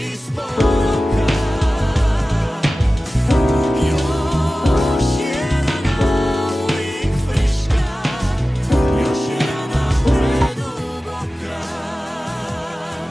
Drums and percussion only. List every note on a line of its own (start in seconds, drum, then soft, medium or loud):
0.60 kick medium
0.60 closed hi-hat medium
0.93 closed hi-hat medium
1.28 snare loud
1.28 closed hi-hat medium
1.61 kick medium
1.61 closed hi-hat medium
1.96 kick medium
1.96 closed hi-hat medium
2.30 closed hi-hat medium
2.63 snare loud
2.63 closed hi-hat medium
2.80 kick medium
2.80 closed hi-hat soft
2.97 closed hi-hat medium
3.31 kick loud
3.31 closed hi-hat medium
3.64 closed hi-hat medium
3.98 closed hi-hat medium
4.32 closed hi-hat medium
4.66 kick medium
4.66 closed hi-hat medium
4.99 closed hi-hat medium
5.33 closed hi-hat medium
5.51 closed hi-hat soft
5.68 snare medium
5.68 closed hi-hat medium
5.85 snare medium
6.01 kick medium
6.01 closed hi-hat medium
6.17 closed hi-hat soft
6.34 closed hi-hat medium
6.52 closed hi-hat soft
6.69 snare medium
6.69 closed hi-hat medium
7.02 closed hi-hat medium
7.19 closed hi-hat soft
7.37 kick medium
7.37 closed hi-hat medium
7.70 kick medium
7.70 snare soft
7.70 closed hi-hat medium
7.86 closed hi-hat soft
8.04 snare medium
8.04 closed hi-hat medium
8.38 closed hi-hat medium
8.55 closed hi-hat soft
8.72 kick medium
8.72 closed hi-hat medium
8.88 closed hi-hat soft
9.05 closed hi-hat medium
9.23 closed hi-hat soft
9.40 snare medium
9.40 closed hi-hat medium
9.73 closed hi-hat medium
9.90 kick medium
9.90 closed hi-hat soft
10.07 kick medium
10.07 closed hi-hat medium
10.41 kick medium
10.41 snare soft
10.41 closed hi-hat medium